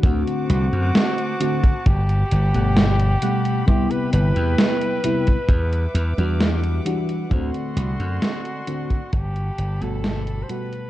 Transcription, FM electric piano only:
\new Staff \with { instrumentName = "FM electric piano" } { \time 4/4 \key g \major \tempo 4 = 66 <d a c' fis'>4. <d a c' fis'>16 r4 <b, g a fis''>8. <b, g a fis''>8 | <c g b e'>4. <c g b e'>16 r4 <e g d' fis'>8. <e g d' fis'>8 | <d a c' fis'>4. <d a c' fis'>16 r4 <b, g a fis'>8. <b, g a fis'>8 | }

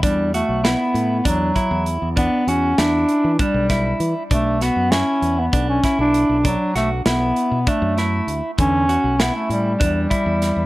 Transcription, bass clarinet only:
\new Staff \with { instrumentName = "Bass clarinet" } { \time 7/8 \key e \dorian \tempo 4 = 98 g8 a8 b4 fis4 r8 | b8 cis'8 d'4 g4 r8 | a8 b8 cis'8. b8 cis'8 d'8. | fis8 a8 b4 a4 r8 |
cis'4 b16 a16 g8 g4. | }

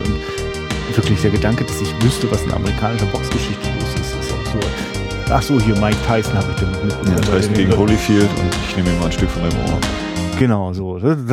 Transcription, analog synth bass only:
\new Staff \with { instrumentName = "Analog synth bass" } { \clef bass \time 4/4 \key f \minor \tempo 4 = 92 ees,16 r16 ees,,16 ees,16 ees,16 r16 ees,16 ees,16 ees,16 ees,16 ees,16 ees,16 ees,16 r16 ees,,16 ees,,16 | c,16 r16 g,,16 c,16 c,16 r16 c,16 c,16 c,16 c,16 c,16 c,16 c,16 r16 g,,16 g,,16 | c,16 r16 g,,16 c,16 c,16 r16 c,16 c,16 g,,16 c,16 c,16 c,16 g,,16 r16 g,,16 c,16 | f,,16 r16 f,16 f,,16 f,,16 r16 f,,16 f,,16 f,,16 f,,16 f,,16 f,,16 f,,16 r16 f,16 f,16 | }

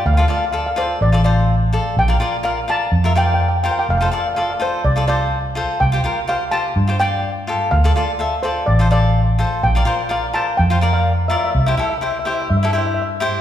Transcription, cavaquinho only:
\new Staff \with { instrumentName = "Cavaquinho" } { \time 4/4 \key d \minor \tempo 4 = 125 r16 <f' a' d''>16 <f' a' d''>16 r16 <f' a' d''>16 r16 <f' a' d''>8 r16 <f' a' d''>16 <f' a' c''>8 r8 <f' a' d''>8 | r16 <f' bes' d''>16 <f' bes' d''>16 r16 <f' bes' d''>16 r16 <f' bes' d''>8 r16 <f' bes' e''>16 <f' bes' d''>8 r8 <f' bes' c''>8 | r16 <f' a' c''>16 <f' a' d''>16 r16 <f' a' d''>16 r16 <f' a' c''>8 r16 <f' a' d''>16 <f' a' c''>8 r8 <f' a' c''>8 | r16 <f' g' c''>16 <f' g' bes'>16 r16 <f' g' c''>16 r16 <f' g' c''>8 r16 <f' g' c''>16 <f' g' d''>8 r8 <f' g' a'>8 |
r16 <f' a' d''>16 <f' a' d''>16 r16 <f' a' e''>16 r16 <f' a' d''>8 r16 <f' a' c''>16 <f' a' d''>8 r8 <f' a' c''>8 | r16 <f' bes' d''>16 <f' bes' c''>16 r16 <f' bes' d''>16 r16 <f' bes' c''>8 r16 <f' bes' c''>16 <f' bes' d''>8 r8 <f' bes' d''>8 | r16 <e' g' c''>16 <e' g' a'>16 r16 <e' g' c''>16 r16 <e' g' c''>8 r16 <e' g' a'>16 <e' g' c''>8 r8 <e' g' c''>8 | }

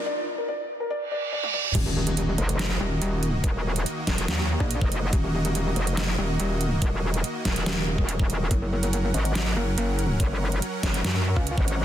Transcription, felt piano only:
\new Staff \with { instrumentName = "Felt piano" } { \time 4/4 \key ees \minor \tempo 4 = 142 d''8 r16 bes'16 d''8 r16 bes'16 d''8 d''8 d''8 d''8 | r1 | r1 | r1 |
r1 | r1 | r1 | }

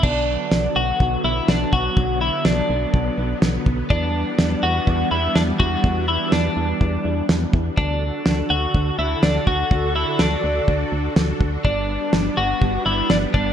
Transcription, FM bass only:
\new Staff \with { instrumentName = "FM bass" } { \clef bass \time 4/4 \key b \minor \tempo 4 = 124 b,,4 b,,8 b,,8 b,,8 b,,8 b,,8 b,,8 | b,,4 b,,8 b,,8 b,,8 b,,8 b,,8 b,,8 | e,4 e,8 e,8 e,8 e,8 e,8 e,8 | e,4 e,8 e,8 e,8 e,8 e,8 e,8 |
d,4 d,8 d,8 d,8 d,8 d,8 d,8 | d,4 d,8 d,8 d,8 d,8 d,8 d,8 | g,,4 g,,8 g,,8 g,,8 g,,8 g,,8 g,,8 | }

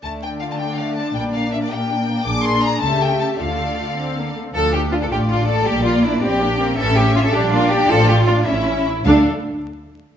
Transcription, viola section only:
\new Staff \with { instrumentName = "Viola section" } { \time 6/8 \key d \minor \tempo 4. = 107 << { d'2.~ | d'2. | d'4. g'4. | f'4. c'8 bes8 a16 c'16 |
f8 a8 d'8 f'8 d'8 a8 | g8 bes8 d'8 g'8 d'8 bes8 | e8 a8 cis'8 g8 bes8 d'8 | f8 a8 d'8 a8 cis'8 e'8 |
a'8 r2 r8 | } \\ { a2. | bes2. | bes4. a4. | a4. r4. |
d'2.~ | d'2. | cis'4. d'4.~ | d'4. cis'4 r8 |
d'8 r2 r8 | } >> }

